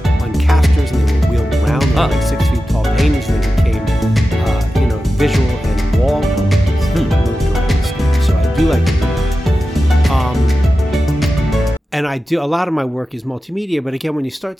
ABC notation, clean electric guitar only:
X:1
M:4/4
L:1/16
Q:1/4=102
K:D
V:1 name="Clean electric guitar"
[FAd] z2 [FAd] z [FAd] z4 [FAd] z2 [FAd] [EAc] z | [EAc] z2 [EAc] z [EAc] z4 [EAc] z2 [EAc] [EAc] z | [GAd] z2 [GAd] z [GAd] z4 [GAd] z2 [GAd] [GAd] z | [GBe] z2 [GBe] z [GBe] z4 [GBe] z2 [GBe] [GBe] z |
[FAd] z2 [FAd] z [FAd] z4 [FAd] z2 [FAd] [EAc] z |]